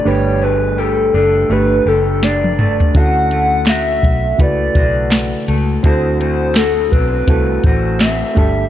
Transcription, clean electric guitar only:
X:1
M:4/4
L:1/8
Q:"Swing 16ths" 1/4=83
K:D
V:1 name="Clean electric guitar"
[G,A,DG] A, G D A, G D A, | F A, F2 A, F2 A, | [D,F] A, F =C A, F C G, |]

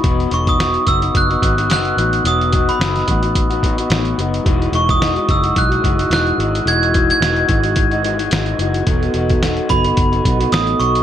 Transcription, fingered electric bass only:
X:1
M:4/4
L:1/8
Q:"Swing 16ths" 1/4=109
K:E
V:1 name="Fingered electric bass" clef=bass
E,,, E,,,2 F,,, F,,, G,,, F,,, A,,, | E,,,2 F,,, A,,,3 A,,, F,,, | E,,, E,,,2 F,,, B,,, F,,, E,,, G,,, | E,,,2 E,,, G,,,3 G,,, F,,, |
E,,, E,,,2 F,,, F,,, B,,, A,,, B,,, |]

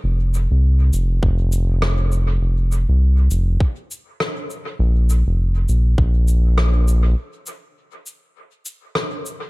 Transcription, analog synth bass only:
X:1
M:4/4
L:1/16
Q:"Swing 16ths" 1/4=101
K:Bbmix
V:1 name="Analog synth bass" clef=bass
F,,,3 C,,3 F,,,2 F,,,8 | F,,,3 C,,3 F,,,2 z8 | B,,,3 F,,,3 B,,,2 B,,,8 | z16 |]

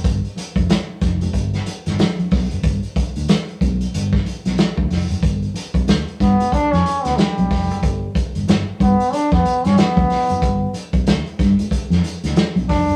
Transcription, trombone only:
X:1
M:4/4
L:1/16
Q:"Swing 16ths" 1/4=93
K:Gmix
V:1 name="Trombone"
z16 | z16 | z6 B,2 D ^C2 B, G,4- | G,2 z4 B,2 D B,2 ^C B,4- |
B,2 z12 D2 |]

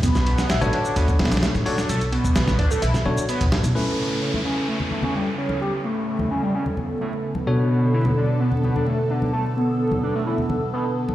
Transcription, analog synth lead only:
X:1
M:4/4
L:1/16
Q:1/4=129
K:Bm
V:1 name="Analog synth lead"
B, B, B,2 E B, D2 B, z B, D A, z D2 | A z B,4 D A, E z3 B, z3 | A, A, A,2 C A, C2 A, z A, C G, z C2 | G z A,4 C G, C z3 A, z3 |
B, B, B,2 E B, D2 B, z B, D A, z D2 | A z B,4 D A, E z3 B, z3 |]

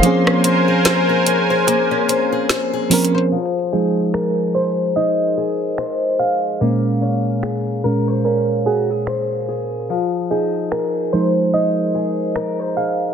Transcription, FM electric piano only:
X:1
M:4/4
L:1/16
Q:"Swing 16ths" 1/4=73
K:Bbm
V:1 name="FM electric piano"
[cf] z12 z3 | z2 A2 B2 c2 e6 f2- | f8 B2 A4 z2 | z2 A2 B2 c2 e6 f2 |]
V:2 name="FM electric piano"
[F,B,CDA]6 z8 [F,B,CDB]2 | z2 [F,A,E]6 z8 | [B,,A,D]6 [B,,A,D]2 z8 | z6 [F,A,E]6 z4 |]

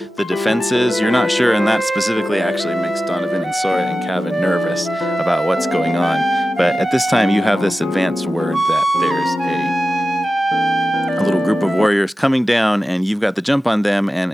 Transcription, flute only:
X:1
M:6/8
L:1/8
Q:3/8=71
K:Flyd
V:1 name="Flute"
z3 B2 c- | c2 d e2 d | ^f2 z d2 e- | e2 f g2 f |
_g2 z4 | _d'2 _b _a3 | g3 d2 e |]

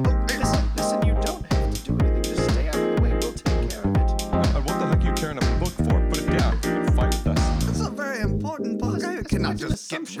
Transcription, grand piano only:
X:1
M:4/4
L:1/16
Q:"Swing 16ths" 1/4=123
K:Ablyd
V:1 name="Grand piano"
[A,B,CEG]3 [A,B,CEG] z2 [A,B,CEG]3 [A,B,CEG] z2 [A,B,CEG] z3 | [F,B,CEA]3 [F,B,CEA] z2 [F,B,CEA]3 [F,B,CEA] z2 [F,B,CEA] z3 | [F,A,CEG]3 [F,A,CEG] z2 [F,A,CEG]3 [F,A,CEG] z2 [F,A,CEG] z3 | [F,B,DEG]3 [F,B,DEG] z2 [F,B,DEG]3 [F,B,DEG] z2 [F,B,DEG] z3 |
[A,B,CEG]3 [A,B,CEG] z2 [A,B,CEG]3 [A,B,CEG] z2 [A,B,CEG] z3 |]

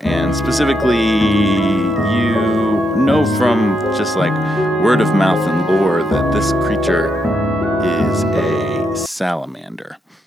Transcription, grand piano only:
X:1
M:4/4
L:1/8
Q:1/4=80
K:C#m
V:1 name="Grand piano"
C,, E [Gc] G,, E G,, [Gc] E | G,, F [G^B] D, F D, [GB] F | C,, E [Gc] G,, E G,, [Gc] E |]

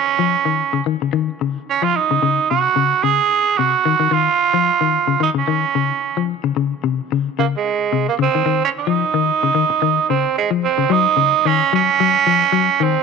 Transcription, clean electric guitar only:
X:1
M:4/4
L:1/16
Q:"Swing 16ths" 1/4=111
K:Ebdor
V:1 name="Clean electric guitar" clef=bass
z F,2 E,2 D, E, D, E,2 D,2 z F,2 D, | D,2 C,2 D,2 D,2 z2 C,2 E, E, E,2 | z F,2 E,2 D, E, D, E,2 D,2 z F,2 D, | D,2 C,2 D,2 D,2 z2 C,2 D, E, E,2 |
z F,2 E,2 D, E, z E,2 D,2 z F,2 D, | G,2 D,2 E,2 G,2 G,2 F,2 G,2 E,2 |]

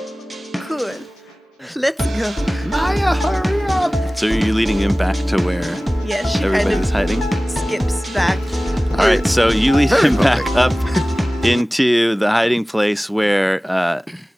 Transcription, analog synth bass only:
X:1
M:4/4
L:1/16
Q:"Swing 16ths" 1/4=124
K:Bdor
V:1 name="Analog synth bass" clef=bass
z16 | B,,, z2 F,,, z2 F,,, B,,,4- B,,, z2 D,, z | B,,, z2 F,,, z2 F,,, B,,,4- B,,, z4 | F,,, z2 C,, z2 C,, F,,,4- F,,, z2 A,,, z |
F,,, z2 C,, z2 C,, F,,,4- F,,, F,, C,, F,,, z | D,, z2 A,,, z2 A,,, D,,4- D,, z2 =F,, z |]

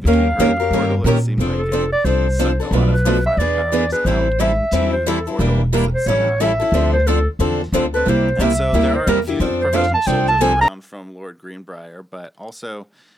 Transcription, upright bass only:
X:1
M:4/4
L:1/8
Q:"Swing" 1/4=180
K:F
V:1 name="Upright bass" clef=bass
_E,,2 F,,2 G,,2 B,,2 | F,,,4 C,,4 | =B,,,4 E,,4 | A,,,4 E,,4 |
E,,,4 A,,,4 | D,,4 E,,2 D,,2 | C,,2 C,,2 D,,2 E,,2 | F,,4 C,,4 |]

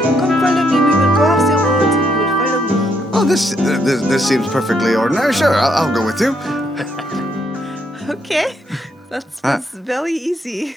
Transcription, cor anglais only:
X:1
M:4/4
L:1/8
Q:1/4=136
K:Ddor
V:1 name="Cor anglais"
z E2 G2 A2 G- | G6 z2 | z2 B _A =A F D A, | B, D F D B, D z G- |
G2 E2 z3 B- | B2 G2 z4 |]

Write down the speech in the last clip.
come follow me? We will go off the road. You will follow me. Oh, this uh, this, this seems perfectly ordinary. Sure, I'll, I'll go with you. Okay, that's, Ah. that's very easy.